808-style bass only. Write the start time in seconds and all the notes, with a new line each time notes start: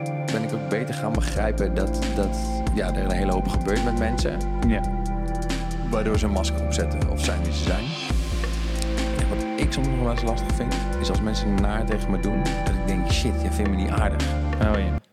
1.15 A1
1.36 A1
2.67 G1
3.54 G1
3.97 D2
4.08 G1
4.19 G1
4.63 E1
4.84 E1
6.14 D2
7.02 D2
8.10 A1
8.32 A1
9.19 A1
9.62 G1
10.50 G1
10.93 D2
11.04 G1
11.14 G1
11.58 E1
11.80 E1
12.67 E1
12.88 G1
13.10 D2
13.97 D2
14.62 D2